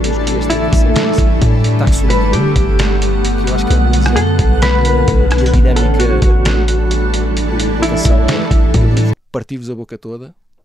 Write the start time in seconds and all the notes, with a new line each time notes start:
Already playing: A1 E3 G3 A3 D4 A4
0.04 closed hi-hat
0.27 closed hi-hat
0.50 E4, closed hi-hat
0.73 A1, kick, closed hi-hat
0.96 snare, closed hi-hat
1.18 A1, kick, closed hi-hat
1.42 A2, kick, closed hi-hat
1.64 closed hi-hat
1.87 G1 D3 B3 F#5, kick, closed hi-hat
2.10 B4, closed hi-hat
2.33 D3 G4, closed hi-hat
2.56 G1, kick, closed hi-hat
2.79 snare, closed hi-hat
3.02 closed hi-hat
3.25 closed hi-hat
3.47 closed hi-hat
3.70 B1 D3 C#4, closed hi-hat
3.93 closed hi-hat
4.06 cross-stick
4.16 F#2 A4, closed hi-hat
4.39 B1, kick, closed hi-hat
4.62 B4, snare, closed hi-hat
4.85 closed hi-hat
5.08 B1, kick, closed hi-hat
5.31 cross-stick, closed hi-hat
5.38 closed hi-hat
5.46 closed hi-hat
5.53 A1 E3 G3 D4 A4, kick, closed hi-hat
5.76 A4, closed hi-hat
5.99 F#4, closed hi-hat
6.22 A1, kick, closed hi-hat
6.45 snare, closed hi-hat
6.68 closed hi-hat
6.91 closed hi-hat
7.14 closed hi-hat
7.37 A4, closed hi-hat
7.60 closed hi-hat
7.82 E4, closed hi-hat
8.05 A1, kick, closed hi-hat
8.28 snare, closed hi-hat
8.51 A1, kick, closed hi-hat
8.74 A2, kick, closed hi-hat
8.97 closed hi-hat